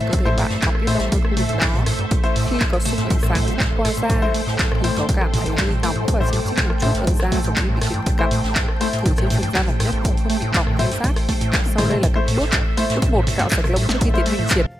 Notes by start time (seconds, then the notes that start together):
Already playing: A3 A4 C5 E5
0.01 A2, closed hi-hat
0.13 kick, closed hi-hat
0.25 A2 A3 E4 C5
0.38 A2, closed hi-hat, open hi-hat
0.50 G2, snare
0.62 A2, kick, snare, clap, closed hi-hat
0.75 cross-stick
0.87 A2 A3 E4 C5, closed hi-hat, open hi-hat
1.00 A1, snare, closed hi-hat
1.12 A2, kick, closed hi-hat
1.25 cross-stick
1.37 A3, closed hi-hat, mid tom, open hi-hat
1.49 A2, closed hi-hat
1.61 A2, kick, snare, clap, closed hi-hat, open hi-hat
1.74 A2, closed hi-hat, mid tom
1.86 A2, cross-stick, closed hi-hat, open hi-hat
1.99 G2, closed hi-hat
2.11 A2, kick, closed hi-hat
2.24 A3 E4 C5, closed hi-hat
2.36 A2, closed hi-hat, open hi-hat
2.49 A1
2.60 A2, kick, snare, clap, closed hi-hat
2.73 cross-stick, closed hi-hat
2.86 A3, closed hi-hat, mid tom, open hi-hat
2.98 A2, snare, closed hi-hat
3.10 A2, kick, closed hi-hat
3.22 A2, cross-stick, snare
3.35 A2, kick, closed hi-hat, open hi-hat
3.47 A3, closed hi-hat
3.60 A2, kick, snare, clap, closed hi-hat
3.73 A1
3.85 A2, cross-stick, snare, closed hi-hat, open hi-hat
3.97 A2, closed hi-hat
4.09 A2 G5, kick, closed hi-hat
4.22 A3 E4 C5
4.34 A3, closed hi-hat, open hi-hat
4.47 A2, snare
4.59 A2, kick, snare, clap, closed hi-hat
4.72 A2, cross-stick
4.84 A2 A3 E4 C5, closed hi-hat, open hi-hat
4.96 G2, snare, closed hi-hat
5.09 A2, kick, closed hi-hat
5.21 cross-stick
5.33 A2, closed hi-hat, mid tom, open hi-hat
5.46 A1, closed hi-hat
5.58 A2, kick, snare, clap, closed hi-hat, open hi-hat
5.71 closed hi-hat, mid tom
5.83 A3, cross-stick, closed hi-hat, open hi-hat
5.96 A2, closed hi-hat
6.08 A2, kick, closed hi-hat
6.20 A2 A3 E4 C5, closed hi-hat
6.32 A2, closed hi-hat, open hi-hat
6.45 G2
6.57 A2, kick, snare, clap, closed hi-hat
6.70 cross-stick
6.82 A2 A3 E4 C5, closed hi-hat, mid tom, open hi-hat
6.95 A1, snare, closed hi-hat
7.07 A2, kick, closed hi-hat
7.19 cross-stick, snare
7.32 A3, kick, closed hi-hat, open hi-hat
7.44 A2, closed hi-hat
7.56 kick, snare, clap, closed hi-hat
7.69 A2
7.81 A2, cross-stick, snare, closed hi-hat, open hi-hat
7.94 G2, closed hi-hat
8.06 A2, kick, closed hi-hat
8.19 A3 E4 C5
8.31 A2, closed hi-hat, open hi-hat
8.44 A1, snare
8.56 A2, kick, snare, clap, closed hi-hat
8.68 cross-stick
8.80 A3 E4 C5, closed hi-hat, open hi-hat
8.93 A2, snare, closed hi-hat
9.05 A2, kick, closed hi-hat
9.18 A2, cross-stick
9.30 A2, closed hi-hat, mid tom, open hi-hat
9.43 G2, closed hi-hat
9.55 A2, kick, snare, clap, closed hi-hat, open hi-hat
9.68 closed hi-hat, mid tom
9.80 A2, cross-stick, closed hi-hat, open hi-hat
9.93 A1, closed hi-hat
10.05 A2, kick, closed hi-hat
10.17 closed hi-hat
10.30 A3, closed hi-hat, open hi-hat
10.42 A2, closed hi-hat
10.54 A2, kick, snare, clap, closed hi-hat
10.67 A2, cross-stick
10.79 A2 A3 E4 C5, closed hi-hat, mid tom, open hi-hat
10.92 G2, snare, closed hi-hat
11.04 A2, kick, closed hi-hat
11.16 cross-stick, snare, open hi-hat
11.29 A3, kick, closed hi-hat, open hi-hat
11.41 A2, closed hi-hat
11.53 A3, kick, snare, clap, closed hi-hat, high tom
11.66 high tom
11.77 A2 A3 E4 C5, cross-stick, snare, closed hi-hat, mid tom, open hi-hat
11.91 C3, closed hi-hat, mid tom
12.03 A2 A3 A4 C5 E5, kick, closed hi-hat
12.15 A3 E4 C5
12.27 A2, closed hi-hat, open hi-hat
12.40 A1, snare
12.52 A2, kick, snare, clap, closed hi-hat
12.77 A3 E4 C5, closed hi-hat, open hi-hat
12.90 A2, snare, closed hi-hat
13.02 A2, kick, closed hi-hat
13.15 A2
13.27 A2, closed hi-hat, mid tom, open hi-hat
13.39 G2, snare, closed hi-hat
13.51 A2, kick, snare, clap, closed hi-hat, open hi-hat
13.64 cross-stick, closed hi-hat, mid tom
13.76 A2, closed hi-hat, open hi-hat
13.89 A1, snare
14.01 A2, kick, closed hi-hat
14.14 A3 E4 C5, closed hi-hat
14.26 A3, closed hi-hat, open hi-hat
14.39 A2
14.51 A2, kick, snare, clap, closed hi-hat
14.64 A2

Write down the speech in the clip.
cơ thể bạn mọc ít lông hơn khu vực đó. Khi có xung ánh sáng phát qua da thì có cảm thấy hơi nóng và châm chích một chút ở da giống như bị kiến cắn. Thử trên phần da mỏng nhất cũng không bị bỏng hay rát. Sau đây là các bước. Bước 1 cạo sạch lông trước khi tiến hành triệt.